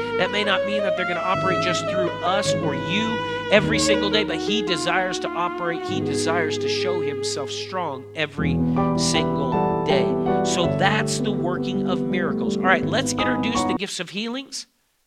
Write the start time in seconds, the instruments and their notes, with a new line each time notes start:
Already playing: grand piano G#1 F#3 G#3 B3 D#4, viola A#4
0.25 viola B4
0.43 viola C#5
0.79 viola D#5
0.97 viola F5
1.15 viola E5
1.34 grand piano G#1 E3
1.41 grand piano G#3 C#4
1.48 grand piano G#4
1.87 viola D#5
2.07 viola B4
2.26 viola C#5
2.44 grand piano G#1 E3
2.51 grand piano G#3 C#4
2.59 grand piano G#4
2.63 viola B4
3.56 grand piano D#2 D#3
3.63 grand piano A#3 D#4
3.70 grand piano G#4, viola C#5
3.93 viola B4
4.11 viola A#4
4.31 viola F#4
4.47 viola G#4
4.68 viola F4
4.87 viola F#4
5.25 viola F4
5.65 viola F#4
5.88 grand piano G#2 D#3
5.95 grand piano B3 D#4
6.02 grand piano F#4, viola G#4
8.38 grand piano E1 E2
8.59 grand piano B3
8.76 grand piano G4 D5 G5 B5 D6
8.96 grand piano E4
9.14 grand piano G4 B4 E5 G5 B5
9.34 grand piano E4
9.52 grand piano G3 A4 D5 F#5 A5
9.71 grand piano E4
9.89 grand piano G3 G4 C#5 E5 G5
10.09 grand piano B3
10.26 grand piano G3 F#4 B4 D5 F#5
10.46 grand piano E4
10.63 grand piano G1 A4 C#5 E5
10.83 grand piano A3
11.01 grand piano G4
11.19 grand piano B3
11.38 grand piano G4
11.57 grand piano B3
11.74 grand piano G3
11.92 grand piano B3
12.10 grand piano G3
12.28 grand piano A3
12.46 grand piano G3
12.63 grand piano B3
12.82 grand piano G#1
13.02 grand piano B3
13.19 grand piano D#4 D#5 G#5 B5 D#6
13.38 grand piano B3
13.55 grand piano D#4 C#5 F#5 A#5 C#6
13.73 grand piano B3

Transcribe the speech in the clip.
That may not mean that they're going to operate just through us or you every single day, but He desires to operate, He desires to show Himself strong every single day. So that's the working of miracles. All right, let's introduce the gifts of healings.